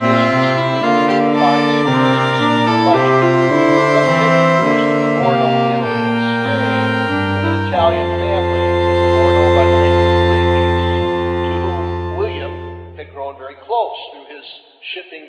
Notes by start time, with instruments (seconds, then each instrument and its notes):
Already playing: cello A#2, viola C4, violin E5
0.07 violin F4
0.33 cello C3
0.57 violin E4
0.83 cello D3, viola A#3, violin F4 F5
1.09 violin G4
1.34 violin A4 D5
1.86 cello C3, viola C4, violin A#4
2.40 cello A#2, viola D4
2.66 viola E4, violin A4
2.94 cello C3, viola G4, violin C5 E5
3.22 viola F4
3.50 cello D3, viola E4
3.77 viola D4
4.06 cello E3, viola C4
4.64 cello D3, viola A#3
5.23 cello C3, violin G4 F5
5.83 cello A#2, violin A4 G5
6.14 violin A#4
6.45 cello A2, viola C4
7.09 cello G2, viola D4
7.42 viola E4
7.76 cello F2, viola F4, violin C5 A5